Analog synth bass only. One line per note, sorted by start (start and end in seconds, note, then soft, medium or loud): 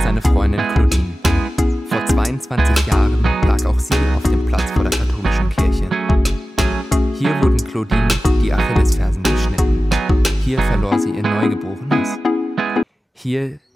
0.00 0.17 F#1 medium
0.25 0.51 C#2 loud
0.76 1.02 C#2 medium
1.25 1.39 E2 loud
2.59 2.84 C#2 medium
2.92 3.31 B1 loud
3.43 3.81 B1 loud
3.92 4.17 C#2 loud
4.25 4.64 B1 loud
4.76 5.14 B1 medium
5.25 5.51 G#1 medium
5.59 5.84 F#1 loud
6.10 6.35 F#1 medium
6.59 6.72 A1 medium
7.92 8.17 F#1 medium
8.25 8.64 G#1 loud
8.76 9.14 G#1 loud
9.25 9.51 A1 loud
9.59 9.98 G#1 loud
10.10 10.47 G#1 medium
10.58 10.84 F#1 medium